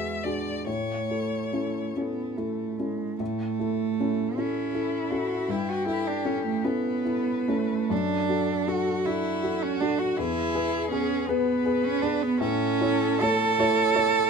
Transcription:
0.00 0.69 E2 soft
0.00 0.67 G#3 soft
0.00 0.21 F#4 soft
0.00 0.21 G#4 soft
0.00 0.25 E5 medium
0.24 0.63 D4 soft
0.24 0.63 F#4 soft
0.24 0.63 G#4 soft
0.24 0.66 D5 medium
0.65 1.08 A2 soft
0.65 1.87 A3 soft
0.65 1.94 C#5 medium
1.10 1.50 E4 soft
1.10 1.50 A4 soft
1.53 1.92 C#4 soft
1.53 1.92 E4 soft
1.53 1.92 A4 soft
1.97 2.39 B3 soft
1.97 2.34 C#4 soft
1.97 2.34 E4 soft
1.97 2.34 A4 soft
2.37 2.81 A3 soft
2.37 2.75 E4 soft
2.37 2.76 A4 soft
2.79 3.20 G#3 soft
2.79 3.16 C#4 soft
2.79 3.16 E4 soft
2.79 3.16 A4 soft
3.20 3.58 A2 soft
3.20 4.40 A3 medium
3.60 3.95 E4 soft
3.60 3.95 A4 soft
4.00 4.34 C#4 soft
4.00 4.34 E4 soft
4.00 4.34 A4 soft
4.37 4.71 C#4 soft
4.37 5.13 C#4 soft
4.37 5.52 E4 soft
4.37 4.71 E4 soft
4.37 4.71 A4 soft
4.75 5.08 E4 soft
4.75 5.08 A4 soft
5.11 5.45 C#4 soft
5.11 5.45 E4 soft
5.11 5.52 F#4 medium
5.11 5.46 A4 soft
5.48 5.86 G2 soft
5.48 5.70 E4 medium
5.48 6.66 G4 medium
5.69 5.87 F#4 medium
5.86 6.21 E4 soft
5.86 6.09 E4 medium
5.86 6.21 A4 soft
6.07 6.27 D4 soft
6.25 6.60 C#4 soft
6.25 6.45 C#4 medium
6.25 6.61 E4 soft
6.25 6.61 A4 soft
6.46 6.66 A3 medium
6.64 7.50 B3 medium
6.64 7.02 C#4 soft
6.64 7.02 E4 soft
6.64 7.02 A4 soft
6.64 7.92 B4 soft
7.05 7.45 E4 soft
7.05 7.45 A4 soft
7.48 7.93 A3 medium
7.48 7.87 C#4 soft
7.48 7.87 E4 soft
7.48 7.87 A4 soft
7.90 8.28 F#2 soft
7.90 8.70 D4 medium
7.90 9.06 A4 soft
8.29 8.63 F#4 soft
8.29 8.64 A4 soft
8.67 9.02 D4 soft
8.67 9.02 F#4 soft
8.67 9.07 F#4 medium
8.67 9.02 A4 soft
9.05 9.40 D4 soft
9.05 9.64 E4 medium
9.05 9.40 F#4 soft
9.05 10.19 F#4 soft
9.05 9.40 A4 soft
9.43 9.77 F#4 soft
9.43 9.78 A4 soft
9.63 9.82 C#4 medium
9.80 10.00 D4 medium
9.80 10.15 D4 soft
9.80 10.15 F#4 soft
9.80 10.15 A4 soft
9.99 10.18 F#4 medium
10.17 10.54 E2 soft
10.17 10.90 E4 medium
10.17 11.30 G#4 medium
10.55 10.88 G#4 soft
10.55 10.88 B4 soft
10.91 11.25 B3 soft
10.91 11.29 C#4 medium
10.91 11.25 G#4 soft
10.91 11.25 B4 soft
11.28 11.85 B3 medium
11.28 11.62 B3 soft
11.28 11.62 G#4 soft
11.28 12.40 B4 medium
11.28 11.62 B4 soft
11.66 11.99 G#4 soft
11.66 11.99 B4 soft
11.84 12.03 C#4 medium
12.02 12.37 B3 soft
12.02 12.24 D4 medium
12.02 12.37 G#4 soft
12.02 12.38 B4 soft
12.23 12.40 B3 medium
12.40 12.80 A2 medium
12.40 13.23 C#4 medium
12.40 13.61 A4 medium
12.81 13.18 E4 soft
12.81 13.18 C#5 soft
13.21 13.56 A3 soft
13.21 13.56 E4 soft
13.21 14.29 A4 medium
13.21 13.57 C#5 soft
13.59 13.92 A3 soft
13.59 13.92 E4 soft
13.59 13.96 C#5 medium
13.59 13.92 C#5 soft
13.95 14.28 E4 soft
13.95 14.29 A4 medium
13.95 14.28 C#5 soft

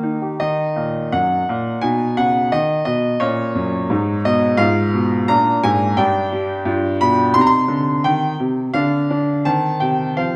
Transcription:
0.00 0.38 D#3 soft
0.00 0.15 A#3 soft
0.00 0.33 D#4 soft
0.22 0.40 G4 soft
0.40 0.69 D#3 medium
0.40 1.78 D#4 soft
0.40 1.12 D#5 medium
0.76 1.05 A#2 medium
1.12 1.41 F#2 medium
1.12 1.83 F#5 medium
1.49 1.76 A#2 medium
1.81 2.10 B2 medium
1.81 3.16 D#4 soft
1.81 2.17 G#5 medium
2.17 2.45 C#3 medium
2.17 2.52 F#5 medium
2.52 2.80 D#3 medium
2.52 2.84 D#5 medium
2.85 3.14 B2 medium
2.85 3.20 D#5 medium
3.20 3.48 A#2 medium
3.20 3.86 C#4 soft
3.20 4.24 C#5 medium
3.55 3.83 F#2 medium
3.90 4.18 G#2 medium
3.90 4.56 D#4 soft
4.25 4.53 B2 medium
4.25 4.60 D#5 medium
4.57 4.86 G#2 medium
4.57 5.24 F4 soft
4.57 5.28 F5 loud
4.94 5.21 B2 medium
5.28 5.56 A#2 medium
5.28 5.94 D4 soft
5.28 5.63 A#5 loud
5.63 5.91 G#2 medium
5.63 5.98 G#5 loud
5.97 6.25 G2 medium
5.97 6.63 D4 medium
5.97 7.01 G5 medium
6.32 6.60 G3 medium
6.65 6.93 G2 medium
6.65 7.31 F4 medium
7.01 7.29 B2 medium
7.01 7.35 B5 loud
7.34 7.62 C3 medium
7.34 8.69 D#4 soft
7.34 7.41 C6 loud
7.41 7.48 A#5 medium
7.47 8.03 C6 loud
7.68 7.96 D3 medium
8.04 8.32 D#3 medium
8.04 8.39 G5 medium
8.40 8.67 C3 medium
8.74 9.03 D3 medium
8.74 9.09 D4 soft
8.74 9.45 F5 medium
9.10 9.39 D4 medium
9.45 9.75 D#3 medium
9.45 10.14 C4 soft
9.45 9.82 A5 medium
9.80 10.11 C3 medium
9.80 10.18 G5 medium
10.17 10.36 F3 medium
10.17 10.36 C4 soft
10.17 10.36 C5 soft
10.17 10.36 F5 medium

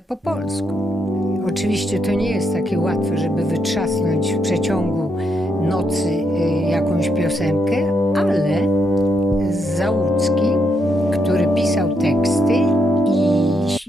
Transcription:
0.25 1.35 G2 soft
0.25 0.68 D4 soft
0.67 1.87 G3 soft
0.67 1.87 B3 soft
0.67 1.06 E4 soft
1.06 1.50 F#4 soft
1.48 2.56 G2 soft
1.48 1.88 G4 soft
1.89 2.69 G3 soft
1.89 2.68 B3 soft
1.89 2.29 B4 soft
2.27 2.70 A4 soft
2.69 3.77 G2 soft
2.69 3.09 A3 soft
2.69 3.10 C4 soft
2.69 3.51 G4 soft
3.10 4.27 A3 soft
3.10 4.27 C4 soft
3.50 4.70 A4 soft
3.91 4.95 G2 soft
4.30 5.07 A3 soft
4.30 5.07 C4 soft
4.69 5.08 E4 soft
5.08 6.10 F#2 soft
5.08 5.47 F#4 soft
5.46 6.60 A3 soft
5.46 6.60 D4 soft
5.46 5.86 G4 soft
5.85 6.25 A4 soft
6.24 7.25 F#2 soft
6.24 6.62 B4 soft
6.62 7.37 A3 soft
6.62 7.37 D4 soft
6.62 7.03 D5 medium
7.01 7.37 C5 soft
7.38 8.38 G2 soft
7.38 7.75 G3 soft
7.38 7.75 D4 soft
7.38 8.15 B4 medium
7.75 8.86 G3 soft
7.75 8.86 D4 soft
8.13 8.53 D5 medium
8.51 9.50 G2 soft
8.51 9.38 B4 medium
8.87 9.62 G3 soft
8.87 9.62 D4 soft
9.64 10.66 F#2 soft
9.64 10.82 C5 medium
10.01 11.17 A3 soft
10.01 11.17 D4 soft
10.81 11.83 F#2 soft
10.81 11.96 D5 medium
11.19 11.95 A3 soft
11.19 11.95 D4 soft
11.96 13.00 G2 medium
11.96 12.34 B3 soft
11.96 12.35 D4 soft
11.96 13.17 E4 medium
12.35 13.51 B3 soft
12.35 13.52 D4 soft
13.14 13.78 G2 medium
13.14 13.55 D5 medium
13.54 13.78 B3 soft
13.54 13.78 D4 soft

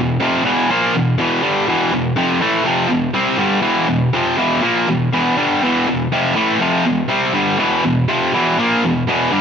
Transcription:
0.00 0.17 E2 medium
0.00 0.17 B2 medium
0.20 0.44 F2 medium
0.20 0.44 C3 medium
0.20 0.45 F3 loud
0.44 0.69 E2 medium
0.44 0.69 B2 loud
0.44 0.69 E3 loud
0.70 0.94 A#2 medium
0.70 0.94 F3 medium
0.70 0.94 A#3 loud
0.94 1.14 E2 medium
0.94 1.14 B2 medium
1.18 1.42 E2 medium
1.18 1.43 B2 loud
1.18 1.43 E3 loud
1.42 1.67 G2 loud
1.42 1.67 D3 loud
1.42 1.67 G3 loud
1.67 1.91 E2 medium
1.67 1.92 B2 loud
1.67 1.93 E3 loud
1.92 2.12 E2 medium
1.92 2.13 B2 medium
2.16 2.41 F2 medium
2.16 2.40 C3 medium
2.16 2.41 F3 loud
2.40 2.64 A2 medium
2.40 2.65 E3 loud
2.40 2.66 A3 loud
2.63 2.89 F2 medium
2.63 2.88 C3 loud
2.63 2.90 F3 loud
2.89 3.10 E2 medium
2.89 3.10 B2 medium
3.14 3.38 C3 medium
3.14 3.38 G3 medium
3.14 3.39 C4 loud
3.38 3.61 G2 medium
3.38 3.62 D3 loud
3.38 3.62 G3 loud
3.62 3.87 E2 medium
3.62 3.87 B2 medium
3.62 3.87 E3 loud
3.88 4.08 E2 medium
3.88 4.09 B2 medium
4.13 4.37 F2 medium
4.13 4.38 C3 medium
4.13 4.37 F3 loud
4.37 4.62 E2 medium
4.37 4.61 B2 loud
4.37 4.62 E3 loud
4.61 4.86 A#2 loud
4.61 4.87 F3 medium
4.61 4.87 A#3 loud
4.88 5.08 E2 medium
4.88 5.08 B2 medium
5.13 5.36 E2 medium
5.13 5.37 B2 loud
5.13 5.37 E3 loud
5.37 5.61 G2 medium
5.37 5.61 D3 medium
5.37 5.61 G3 medium
5.62 5.86 E2 medium
5.62 5.86 B2 medium
5.62 5.87 E3 loud
5.88 6.07 E2 medium
5.88 6.07 B2 medium
6.12 6.36 F2 medium
6.12 6.35 C3 medium
6.12 6.36 F3 medium
6.36 6.60 A2 medium
6.36 6.60 E3 medium
6.36 6.60 A3 loud
6.60 6.84 F2 medium
6.60 6.84 C3 loud
6.60 6.85 F3 loud
6.86 7.05 E2 medium
6.86 7.05 B2 medium
7.09 7.33 C3 loud
7.09 7.34 G3 loud
7.09 7.34 C4 loud
7.34 7.58 G2 medium
7.34 7.58 D3 loud
7.34 7.58 G3 loud
7.59 7.83 E2 loud
7.59 7.83 B2 medium
7.59 7.83 E3 loud
7.84 8.04 E2 medium
7.84 8.04 B2 medium
8.08 8.32 F2 medium
8.08 8.32 C3 medium
8.08 8.33 F3 loud
8.33 8.57 E2 medium
8.33 8.58 B2 medium
8.33 8.58 E3 loud
8.59 8.82 A#2 medium
8.59 8.83 F3 loud
8.59 8.83 A#3 loud
8.85 9.03 E2 medium
8.85 9.04 B2 medium
9.08 9.31 E2 loud
9.08 9.32 B2 medium
9.08 9.32 E3 loud
9.32 9.41 G2 medium
9.32 9.41 D3 medium
9.32 9.41 G3 loud

